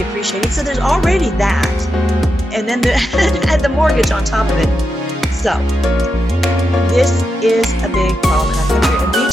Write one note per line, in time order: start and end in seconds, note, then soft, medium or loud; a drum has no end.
0.00 0.28 G#3 medium
0.00 1.01 G#3 medium
0.00 1.01 A#3 medium
0.00 0.28 F#4 medium
0.00 3.09 F#4 medium
0.00 0.28 A#4 medium
0.00 downlifter medium
0.29 closed hi-hat medium
0.43 0.64 F#1 medium
0.43 finger snap loud
0.43 kick loud
0.43 closed hi-hat medium
0.59 closed hi-hat medium
0.73 1.05 F#1 medium
0.89 closed hi-hat medium
1.03 1.24 G#1 loud
1.03 1.33 G#3 medium
1.03 3.11 G#3 medium
1.03 3.11 C4 medium
1.03 1.33 F#4 medium
1.03 1.33 C5 loud
1.03 kick loud
1.03 closed hi-hat medium
1.20 closed hi-hat soft
1.33 1.51 G#1 loud
1.49 2.43 D#2 medium
1.49 closed hi-hat medium
1.63 1.79 G#3 medium
1.63 1.79 F#4 medium
1.63 1.79 C5 medium
1.63 finger snap loud
1.63 kick loud
1.63 closed hi-hat medium
1.79 closed hi-hat soft
1.93 2.52 G#3 medium
1.93 2.52 F#4 medium
1.93 2.52 C5 loud
2.09 closed hi-hat soft
2.23 kick loud
2.23 closed hi-hat medium
2.39 closed hi-hat medium
2.69 closed hi-hat medium
2.83 3.04 G#1 medium
2.83 finger snap loud
2.83 kick loud
2.83 closed hi-hat medium
2.99 closed hi-hat soft
3.13 3.34 C#2 medium
3.13 5.80 C#3 medium
3.13 3.73 F3 medium
3.13 8.19 C#4 medium
3.13 5.81 D#4 medium
3.13 3.73 D#4 medium
3.13 5.81 F4 medium
3.13 5.81 G#4 medium
3.13 3.73 C#5 loud
3.29 closed hi-hat medium
3.43 3.64 C#2 loud
3.43 kick loud
3.43 closed hi-hat medium
3.59 closed hi-hat soft
3.73 3.91 C#2 loud
3.89 4.83 G#1 medium
3.89 4.19 F3 medium
3.89 4.19 D#4 medium
3.89 4.19 D#5 loud
3.89 closed hi-hat medium
4.03 finger snap loud
4.03 kick loud
4.03 closed hi-hat medium
4.19 closed hi-hat soft
4.49 5.08 F3 medium
4.49 5.08 D#4 medium
4.49 5.08 C#5 medium
4.49 closed hi-hat medium
4.63 kick loud
4.63 closed hi-hat medium
4.79 closed hi-hat medium
5.09 closed hi-hat medium
5.23 5.44 C#2 medium
5.23 finger snap loud
5.23 kick loud
5.23 closed hi-hat medium
5.39 closed hi-hat medium
5.53 5.85 C#2 medium
5.69 closed hi-hat medium
5.83 6.04 A#1 loud
5.83 6.13 A#3 medium
5.83 8.21 A#3 medium
5.83 8.21 F4 medium
5.83 6.13 F4 medium
5.83 6.13 C#5 loud
5.83 closed hi-hat medium
5.83 swell medium
6.00 closed hi-hat soft
6.13 6.31 A#1 medium
6.29 7.23 F2 medium
6.29 closed hi-hat medium
6.43 6.59 A#3 medium
6.43 6.59 F4 medium
6.43 6.59 C#5 loud
6.43 finger snap loud
6.43 closed hi-hat medium
6.59 closed hi-hat soft
6.73 7.32 A#3 medium
6.73 7.32 F4 medium
6.73 7.32 C#5 loud
6.89 closed hi-hat soft
7.04 closed hi-hat medium
7.20 closed hi-hat medium
7.49 closed hi-hat medium
7.64 7.84 A#1 loud
7.64 finger snap loud
7.64 closed hi-hat medium
7.79 closed hi-hat medium
7.93 8.14 G#1 medium
7.93 8.25 C6 medium
8.09 closed hi-hat medium
8.23 8.71 F#1 loud
8.23 9.31 G#3 medium
8.23 8.46 A#3 medium
8.23 9.31 A#3 medium
8.23 9.31 F#4 medium
8.23 8.46 F#4 medium
8.23 8.46 G#4 medium
8.23 8.46 C#5 medium
8.23 8.85 C#6 loud
8.23 kick loud
8.23 closed hi-hat medium
8.23 crash loud
8.23 shaker medium
8.39 closed hi-hat soft
8.39 shaker medium
8.39 shaker soft
8.54 open hi-hat medium
8.54 shaker soft
8.69 9.11 C#2 medium
8.69 8.91 A#3 medium
8.69 8.91 F#4 medium
8.69 8.91 G#4 medium
8.69 8.91 A#4 medium
8.69 closed hi-hat medium
8.69 shaker soft
8.69 shaker medium
8.83 9.14 D#6 medium
8.83 kick loud
8.83 snare loud
8.83 clap loud
8.83 closed hi-hat medium
8.83 shaker medium
8.99 closed hi-hat medium
8.99 shaker medium
9.13 9.31 A#3 medium
9.13 9.31 F#4 medium
9.13 9.31 G#4 medium
9.13 9.31 C#5 medium
9.13 9.31 F#6 loud
9.13 open hi-hat medium
9.13 shaker medium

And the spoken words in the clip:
appreciated. So there's already that. And then the, add the mortgage on top of it. So this is a big problem in our country, and we need